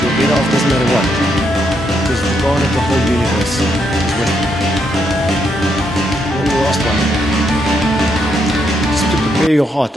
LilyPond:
<<
  \new Staff \with { instrumentName = "Lead electric guitar" } { \time 4/4 \key e \phrygian \tempo 4 = 177 <c' c''>4. <a a'>4. <g g'>4 | <e e'>4 <e e'>4 <b b'>4 <b b'>4 | <a a'>8 <a a'>4 <b b'>4. <g g'>4 | <f f'>4 <f f'>4 <c' c''>8 <e e'>4 <f f'>8 |
<g g'>4 <f f'>4 <f f'>8 <g g'>8 <a a'>4 | <fis fis'>4 <fis fis'>4 <d' d''>4 <a a'>4 | <fis fis'>4 <fis fis'>4 <d' d''>4 <g g'>4 | }
  \new Staff \with { instrumentName = "Distorted electric guitar" } { \time 4/4 \key e \phrygian <a, e a>4. <a, e a>4. <a, e a>4 | r1 | r1 | r1 |
r1 | <d a d'>8 <d a d'>8 <d a d'>8 <d a d'>8 <d a d'>8 <d a d'>8 <d a d'>8 <d a d'>8 | <d a d'>8 <d a d'>8 <d a d'>8 <d a d'>8 <d a d'>8 <d a d'>8 <d a d'>8 <g, d g>8 | }
  \new Staff \with { instrumentName = "Overdriven electric guitar" } { \time 4/4 \key e \phrygian <a, e a>4. <a, e a>2~ <a, e a>8 | r1 | r1 | r1 |
r1 | <d a d'>8 <d a>8 <d a d'>8 <d a>8 <d a>8 <d a d'>8 <d a>8 <d a>8 | <d a d'>8 <d a>8 <d a d'>8 <d a>8 <d a d'>8 <d a>8 <d a>8 <g, d g>8 | }
  \new Staff \with { instrumentName = "Distorted electric guitar" } { \clef bass \time 4/4 \key e \phrygian <a, e a>4. <a, e a>4. <a, e a>4 | r1 | r1 | r1 |
r1 | <d a d'>8 <d a>8 <d a d'>8 <d a>8 <d a>8 <d a d'>8 <d a>8 <d a>8 | <d a d'>8 <d a>8 <d a d'>8 <d a>8 <d a d'>8 <d a>8 <d a>8 <g, d g>8 | }
  \new Staff \with { instrumentName = "Picked electric bass" } { \clef bass \time 4/4 \key e \phrygian a,,8 a,,8 a,,4 a,,8 a,,8 f,,4 | e,,8 e,,8 e,,8 e,,8 e,,8 e,,8 e,,8 e,,8 | e,,8 e,,8 e,,8 e,,8 e,,8 e,,8 b,,8 e,,8 | f,,8 f,,8 f,,8 f,,8 f,,8 f,,8 f,,8 f,,8 |
f,,8 f,,8 f,,8 f,,8 f,,8 f,,8 c,8 f,,8 | d,8 d,8 d,8 d,8 d,8 d,8 d,8 d,8 | d,8 d,8 d,8 d,8 d,8 d,8 a,,8 g,,8 | }
  \new DrumStaff \with { instrumentName = "Drums" } \drummode { \time 4/4 <cymc bd>8 sn8 <cymc bd>8 sn8 <cymc bd>8 sn8 <bd sn>8 sn8 | <hho bd>8 sn8 <hho bd>8 sn8 <hho bd>8 sn8 <hho bd>8 sn16 bd16 | <hho bd>8 sn8 <hho bd>8 sn8 <hho bd>8 sn8 <hho bd>8 sn16 bd16 | <cymc bd>8 sn8 <hho bd>8 sn8 <hho bd>8 sn8 <hho bd>8 sn16 bd16 |
<hho bd>8 sn8 <hho bd>8 sn8 <bd sn>4 <bd sn>8 sn8 | <cymc bd>8 sn8 <hho bd>8 sn8 <hho bd>8 sn8 <hho bd>8 sn16 bd16 | <hho bd>8 sn8 <hho bd>8 sn8 <hho bd>8 sn8 <hho bd>8 sn16 bd16 | }
>>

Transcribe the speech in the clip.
You're better off, doesn't matter what, because the God of the whole universe is with you. And then the last one just to prepare your heart.